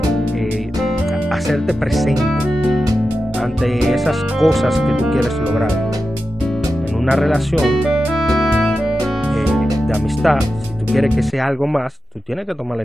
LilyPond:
<<
  \new Staff \with { instrumentName = "Grand piano" } { \time 4/4 \key d \major \tempo 4 = 127 << { r1 | r2 r8 e''8 fis''8 d'''8 | r1 | r1 |
r1 | r1 | } \\ { <bes d' a' f''>1 | <d' a' c'' fis''>1 | <d' g' bes' f''>2~ <d' g' bes' f''>8 <d' g' f'' bes''>4. | <cis' g' a' e''>1 |
<b a' b' fis''>1 | <d' a' b' a''>1 | } >> }
  \new Staff \with { instrumentName = "Tenor saxophone" } { \time 4/4 \key d \major r4. c'8 d'4 r4 | r8 e'8 fis'4 r2 | d'8 bes8 c'4. bes8 a4~ | a8 r2. r8 |
fis'8 d'8 e'4. d'8 cis'4~ | cis'8 r2. r8 | }
  \new Staff \with { instrumentName = "Nylon-string guitar" } { \time 4/4 \key d \major << { <f a d'>4 r8 <f a d'>4. <f a d'>4 | <a c' fis'>4. <a c' fis'>4. <a c' fis'>4 | <f bes d'>4 r8 <f bes d'>4. <f d'>4 | <g cis' e'>4 r8 <g cis' e'>4. <g cis' e'>8 r8 |
<a b fis'>4 r8 <a b fis'>4. <a b fis'>8 r8 | <a b fis'>4. <a b fis'>4. <a b fis'>4 | } \\ { bes,2 f,2 | d2 a,2 | g,2 d2 | a,2 e2 |
d2 a,2 | d2 a,2 | } >> }
  \new Staff \with { instrumentName = "Fingered electric bass" } { \clef bass \time 4/4 \key d \major bes,,2 f,8 f,4 bes,,8 | d,2 a,,8 a,,4 a,,8 | g,,2 d,8 d,4 g,,8 | a,,2 e,8 e,4 cis,8 |
d,2 a,,8 a,,4 d,8 | d,2 a,,8 a,,4 d,8 | }
  \new DrumStaff \with { instrumentName = "Drums" } \drummode { \time 4/4 <hh bd ss>8 hh8 hh8 <hh bd ss>8 <hh bd>8 hh8 <hh ss>8 hh8 | <hh bd>8 <hh ss>8 hh8 hh8 <hh bd ss>8 hh8 hh8 <hh bd>8 | <hh bd ss>8 hh8 hh8 <hh bd ss>8 <hh bd>8 hh8 <hh ss>8 hh8 | <hh bd>8 <hh ss>8 hh8 <hh bd>8 <hh bd ss>8 hh8 hh8 hh8 |
<hh bd ss>8 hh8 hh8 <hh bd ss>8 <hh bd>8 hh8 <hh ss>8 hh8 | <hh bd>8 <hh ss>8 hh8 hh8 <hh bd ss>8 hh8 hh8 <hh bd>8 | }
>>